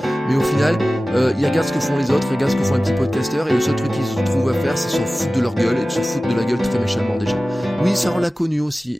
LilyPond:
\new Staff \with { instrumentName = "Nylon-string guitar" } { \time 4/4 \key c \major \tempo 4 = 116 << { <a c' fis'>8. <a c' fis'>8. <a c' fis'>16 r16 <f c' d'>8 r16 <f c' d'>8. <f c' d'>8 | <g b e'>8. <g b e'>8. <g b e'>16 r16 <a c' fis'>8 r16 <a c' fis'>8. <a c' fis'>8 | <f b e'>8 r16 <f b e'>8. <f b e'>8 <f b e'>8 r16 <f b e'>8. <f b e'>8 | <g b e'>8 r16 <g b e'>8. <g b e'>16 r16 <g d' f'>8. <g d' f'>8. <g d' f'>8 | } \\ { d4 a,4 g,4 d4 | c4 g,4 d4 a,4 | g,4 d4 g,4 d4 | c4 g,4 b,4 b,4 | } >> }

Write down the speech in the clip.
Mais au final, euh, ils regardent ce que font les autres, ils regardent ce que font les petits podcasteurs, et le seul truc qu'ils trouvent à faire, c'est s'en foutre de leur gueule et de se foutre de la gueule très méchamment des gens. Oui, ça on l'a connu aussi.